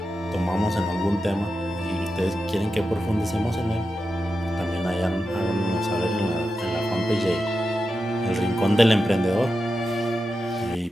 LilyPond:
<<
  \new Staff \with { instrumentName = "Violin" } { \time 12/8 \key f \major \tempo 4. = 46 bes''4. a''4. g''2~ g''8 r8 | a''4. c'''4 a''8 g''4. f''4 g''8 | }
  \new Staff \with { instrumentName = "Violin" } { \time 12/8 \key f \major d''8 c''8 bes'8 c''8 d''8 c''8 bes'4. d''4. | c''4. e''4. d''8 bes'8 d''2 | }
  \new Staff \with { instrumentName = "Viola" } { \time 12/8 \key f \major e'8 e'8 e'8 e'8 e'8 e'8 e'8 e'8 e'8 e'8 e'8 e'8 | f'8 f'8 f'8 f'8 f'8 f'8 f'8 f'8 f'8 f'8 f'8 f'8 | }
  \new Staff \with { instrumentName = "Cello" } { \clef bass \time 12/8 \key f \major f,4. f,4. f,4. f,4. | a,4. a,4. bes,4. bes,4. | }
>>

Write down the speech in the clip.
tomamos en algún tema y ustedes quieren que profundicemos en él, pues también hayan, háganos saber en la, en la fanpage de El Rincón del Emprendedor. Y